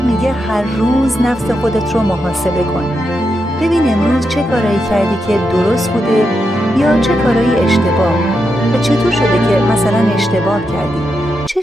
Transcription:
Already playing: D2 D3 F4 A4 D5 A5
0.00 F4 F5
0.09 A2 F3 D4 A4 D5
0.23 F4 D5 F5
0.36 A#2 G3 D4 A4 D5
0.49 F4 D5 F5
0.61 C#2 C#3 E3 A3 C#4 E4 A4 A5 C#6
0.74 E4 C#5 A5
0.88 D3 A#3 C#4 A4 C#6
1.00 C#3 A3 E4 C#5 A5
1.13 C#3 A3 C#4 A4 C#6
1.25 E4 C#5 A5
1.39 D2 A#2 D3 G3 D4 F4 A4 F5 A5
1.53 F4 D5 A5
1.66 A2 F3 D4 A4 F5
1.79 A#2 G3 F4 D5 A5
1.91 A2 F3 D4 A4 F5
2.03 F4 D5 A5
2.16 F2 D3 D4 F4 A4 F5 A5
2.28 F4 D5 A5
2.41 D4 A4 F5
2.54 F4 D5 A5
2.67 D4 A4 F5
2.81 F4 D5 A5
2.93 F2 F3 C4 F4 A4 A5 C6
3.07 F4 C5 A5
3.19 C3 A3 C4 A4 C6
3.33 F4 C5 A5
3.45 D3 A#3 C4 A4 C6
3.58 F4 C5 A5
3.71 E2 E3 C4 E4 G4 C5 E5 G5
3.84 G4 E5 G5
3.97 F3 D4 E4 C5 E5
4.09 E3 C4 G4 E5 G5
4.21 E3 C4 E4 C5 E5
4.34 G4 E5 G5
4.48 F2 D3 F3 A#3 F4 A4 C5 F5 A5
4.61 A4 F5
4.74 C3 A3 F4 C5 A5
4.86 D3 A#3 A4 F5
4.99 C3 A3 F4 C5 A5
5.12 A4 F5
5.24 A2 F3 F4 A4 C5 F5 A5
5.37 A4 F5
5.50 F4 C5 A5
5.63 A4 F5
5.76 F4 C5 A5
5.88 A4 F5
6.00 G2 D3 F3 A#3 D4 F4 G4 D5 G5
6.26 A#2 G3
6.53 C3 A3
6.79 C2 D3 E3 A#3 E4 G4 C5 G5
7.05 E3 C4
7.18 D3 A#3
7.31 E3 C4
7.43 E3 C4
7.56 F2 C3 A3 E4 A4 C5 A5
7.83 A2 F3
8.08 A#2 G3
8.33 A#1 A#2 C3 A3 D4 G4 D5 F5
8.59 D3 A#3
8.73 C3 A3
8.85 D3 A#3
8.98 D3 A#3
9.10 A#1 A#2 G#3 D4 D5 G#5
9.37 D3 A#3
9.62 A#2 G3
9.75 G#2 F3
9.88 A1 A2 C#3 G3 E4 C#5 A5
10.27 A2 F3
10.40 G2 E3
10.67 D2 F2 A2 D3 F4 D5 A5

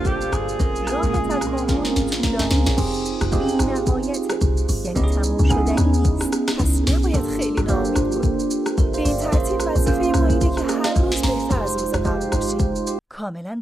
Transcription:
Already playing: A#1 A#2 A#3 D4 F4 G4 A4 C5 D5
0.05 G4, kick, shaker
0.21 shaker
0.32 G1 G#4, cross-stick, shaker
0.49 shaker
0.59 A#1 A#2 G#3 A#3 C4 C#4 F4 G#4 A#4, kick, shaker
0.76 shaker
0.87 cross-stick, shaker
1.03 G#1, shaker
1.14 kick, shaker
1.30 shaker
1.41 C2, cross-stick, shaker
1.57 shaker
1.68 C4 C#4 F4 G#4 A#4, kick, snare, shaker
1.85 snare, shaker
1.96 G#1, snare, shaker
2.12 snare, shaker
2.23 F5 A#5, kick, snare, shaker
2.39 F1 D#5 G#5, snare, shaker
2.51 C#2 C5 F5, snare, shaker
2.66 A#1 G#4 C#5, snare, shaker
2.77 F1 C4 D#4 F4 G4 G#4, kick, crash, shaker
2.94 shaker
3.05 shaker
3.21 F1, cross-stick, shaker
3.32 C4 D#4 F4 G4 G#4, kick, shaker
3.48 shaker
3.59 G#1, cross-stick, shaker
3.75 shaker
3.86 kick, shaker
4.03 shaker
4.14 shaker
4.30 cross-stick, shaker
4.41 C2, kick, shaker
4.57 shaker
4.69 G#1, open hi-hat, shaker
4.85 shaker
4.95 C#2 B3 C#4 D#4 E4 G4, kick, shaker
5.03 G#4
5.12 shaker
5.23 shaker
5.39 C#2, shaker
5.50 B3 C#4 D#4 E4 G#4, kick, shaker
5.67 shaker
5.77 D#2, cross-stick, shaker
5.94 shaker
6.05 kick, shaker
6.21 cross-stick, shaker
6.32 cross-stick, shaker
6.48 cross-stick, snare, shaker
6.59 C#2, kick, shaker
6.75 shaker
6.87 B1, snare, open hi-hat, shaker
7.03 shaker
7.13 G1 A#3 D4 F4 G4 A4, kick, shaker
7.30 shaker
7.42 shaker
7.57 G1, cross-stick, shaker
7.68 A#3 D4 F4 G4 C5, kick, shaker
7.85 shaker
7.96 G#1, cross-stick, shaker
8.12 shaker
8.23 kick, shaker
8.39 shaker
8.51 shaker
8.66 cross-stick, shaker
8.78 A#1 A#4 E5, kick, shaker
8.94 C5 F5, shaker
9.05 G1 D5 G5, open hi-hat, shaker
9.21 E5 A5, shaker
9.32 A#1 A#3 C#4 F4 G#4 C5, kick, shaker
9.48 shaker
9.60 cross-stick, shaker
9.75 A#1, shaker
9.86 A#3 C#4 F4 G#4 C5, kick, shaker
10.03 shaker
10.14 C2, cross-stick, shaker
10.30 kick, shaker
10.41 kick, shaker
10.57 cross-stick, shaker
10.69 D#5, cross-stick, shaker
10.84 F5, cross-stick, snare, shaker
10.96 A#1 G#5, kick, shaker
11.12 snare, shaker
11.23 G#1 A#5, snare, open hi-hat, shaker
11.39 shaker
11.50 F1 G#3 D#4 F4 G4 C5, kick, shaker
11.67 shaker
11.78 shaker
11.94 F1, cross-stick, shaker
12.04 G#3 D#4 F4 G4 C5, kick, shaker
12.21 shaker
12.32 G#1, cross-stick, shaker
12.48 shaker
12.59 kick, shaker
12.76 shaker
12.87 G4 C5, shaker

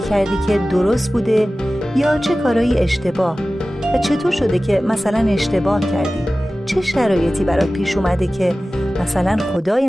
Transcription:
0.03 G1 D3 F3 A#3 D4 G4, cowbell, high conga
0.26 A#4, high conga
0.37 D2
0.47 G4, cowbell, high conga
0.70 F3 A#3 D4 G4, high conga
0.81 D2
0.92 C2, muted steel-string acoustic guitar stroke, cowbell, high conga
1.15 C3 G3 C4 G4, high conga
1.37 cowbell, high conga
1.59 C2 D#3 G3 C4 G4, cowbell, high conga
1.81 A#1 D3 A#3 D4 F4, cowbell, high conga
2.04 F5, high conga
2.15 F2
2.26 D5, cowbell, high conga
2.48 A#3 D4 F4, high conga
2.60 A#1
2.70 C2, muted steel-string acoustic guitar stroke, cowbell, high conga
2.93 C3 G3 C4 G4, high conga
3.15 cowbell, high conga
3.37 D2 D#3 G3 C4 G4, cowbell, high conga
3.60 G1 D3 F3 A#3 D4 G4, cowbell, high conga
3.82 F5, high conga
3.94 D2
4.04 D5, cowbell, high conga
4.26 F3 A#3 D4 G4, high conga
4.38 G2
4.49 C2, muted steel-string acoustic guitar stroke, cowbell, high conga
4.71 C3 G3 C4 G4, high conga
4.93 cowbell, high conga
5.16 C2 D#3 G3 C4 G4, cowbell, high conga
5.37 A#1 D3 A#3 D4 F4, cowbell, high conga
5.60 high conga
5.72 F2
5.82 D5, cowbell, high conga
6.05 A#3 D4 F4 D#5, high conga
6.16 B1
6.27 C2, muted steel-string acoustic guitar stroke, cowbell, high conga
6.49 A#1 G3 C4 G4, high conga
6.72 A1, cowbell, high conga
6.94 G1 D#3 G3 C4 G4, cowbell, high conga
7.16 G1 D3 F3 A#3 D4 G4, cowbell, high conga
7.39 high conga
7.50 D2
7.61 cowbell, high conga
7.83 F3 A#3 D4 G4, high conga
7.95 D2
8.06 C2, muted steel-string acoustic guitar stroke, cowbell, high conga
8.28 C3 G3 C4 G4, high conga
8.50 cowbell, high conga
8.72 C2 D#3 G3 C4 G4, cowbell, high conga
8.95 A#1 D3 A#3 D4 F4, cowbell, high conga
9.18 high conga
9.29 F2
9.40 D5, cowbell, high conga

